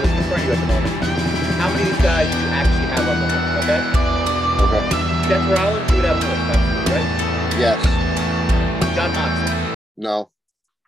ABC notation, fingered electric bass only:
X:1
M:6/8
L:1/8
Q:3/8=62
K:Edor
V:1 name="Fingered electric bass" clef=bass
E,,3 E,,3 | E,,3 E,,3 | E,,3 E,,3 | E,,3 E,,3 |
E,,3 E,,3 |]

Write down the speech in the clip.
list in front of you at the moment. How many of these guys would you actually have on the list? Okay. Okay. Seth Rollins, you would have on the list, absolutely, right? Yes. Jon Moxley. No.